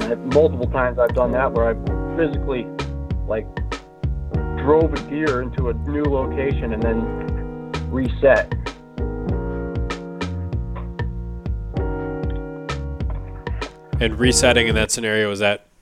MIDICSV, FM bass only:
0, 0, Header, 1, 2, 480
1, 0, Start_track
1, 0, Key_signature, -6, "minor"
1, 0, Tempo, 618557
1, 1451, Time_signature, 4, 2, 24, 8
1, 11534, End_track
2, 0, Start_track
2, 0, Title_t, "FM bass"
2, 0, Program_c, 0, 39
2, 249, Note_on_c, 0, 41, 93
2, 448, Note_off_c, 0, 41, 0
2, 489, Note_on_c, 0, 34, 107
2, 787, Note_off_c, 0, 34, 0
2, 852, Note_on_c, 0, 34, 94
2, 1149, Note_off_c, 0, 34, 0
2, 1211, Note_on_c, 0, 32, 91
2, 1409, Note_off_c, 0, 32, 0
2, 1451, Note_on_c, 0, 30, 109
2, 1749, Note_off_c, 0, 30, 0
2, 1812, Note_on_c, 0, 30, 96
2, 1911, Note_off_c, 0, 30, 0
2, 2170, Note_on_c, 0, 37, 94
2, 2369, Note_off_c, 0, 37, 0
2, 2410, Note_on_c, 0, 30, 110
2, 2708, Note_off_c, 0, 30, 0
2, 2773, Note_on_c, 0, 32, 89
2, 2872, Note_off_c, 0, 32, 0
2, 3131, Note_on_c, 0, 37, 93
2, 3329, Note_off_c, 0, 37, 0
2, 3371, Note_on_c, 0, 39, 108
2, 3669, Note_off_c, 0, 39, 0
2, 3733, Note_on_c, 0, 39, 100
2, 3831, Note_off_c, 0, 39, 0
2, 4092, Note_on_c, 0, 34, 94
2, 4290, Note_off_c, 0, 34, 0
2, 4330, Note_on_c, 0, 39, 117
2, 4628, Note_off_c, 0, 39, 0
2, 4693, Note_on_c, 0, 39, 89
2, 4990, Note_off_c, 0, 39, 0
2, 5050, Note_on_c, 0, 37, 87
2, 5249, Note_off_c, 0, 37, 0
2, 5291, Note_on_c, 0, 32, 101
2, 5588, Note_off_c, 0, 32, 0
2, 5652, Note_on_c, 0, 32, 104
2, 5751, Note_off_c, 0, 32, 0
2, 6010, Note_on_c, 0, 39, 93
2, 6209, Note_off_c, 0, 39, 0
2, 6248, Note_on_c, 0, 32, 105
2, 6547, Note_off_c, 0, 32, 0
2, 6611, Note_on_c, 0, 34, 101
2, 6710, Note_off_c, 0, 34, 0
2, 6969, Note_on_c, 0, 32, 89
2, 7168, Note_off_c, 0, 32, 0
2, 7209, Note_on_c, 0, 34, 107
2, 7507, Note_off_c, 0, 34, 0
2, 7570, Note_on_c, 0, 34, 97
2, 7670, Note_off_c, 0, 34, 0
2, 7931, Note_on_c, 0, 41, 97
2, 8129, Note_off_c, 0, 41, 0
2, 8169, Note_on_c, 0, 34, 106
2, 8467, Note_off_c, 0, 34, 0
2, 8532, Note_on_c, 0, 34, 98
2, 8829, Note_off_c, 0, 34, 0
2, 8891, Note_on_c, 0, 32, 92
2, 9089, Note_off_c, 0, 32, 0
2, 9131, Note_on_c, 0, 30, 105
2, 9429, Note_off_c, 0, 30, 0
2, 9492, Note_on_c, 0, 30, 98
2, 9591, Note_off_c, 0, 30, 0
2, 9851, Note_on_c, 0, 37, 93
2, 10049, Note_off_c, 0, 37, 0
2, 10090, Note_on_c, 0, 30, 108
2, 10388, Note_off_c, 0, 30, 0
2, 10453, Note_on_c, 0, 32, 90
2, 10552, Note_off_c, 0, 32, 0
2, 10812, Note_on_c, 0, 37, 90
2, 11010, Note_off_c, 0, 37, 0
2, 11052, Note_on_c, 0, 39, 103
2, 11349, Note_off_c, 0, 39, 0
2, 11413, Note_on_c, 0, 39, 97
2, 11511, Note_off_c, 0, 39, 0
2, 11534, End_track
0, 0, End_of_file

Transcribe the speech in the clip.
And multiple times I've done that where I physically, like, drove a deer into a new location and then reset. And resetting in that scenario is that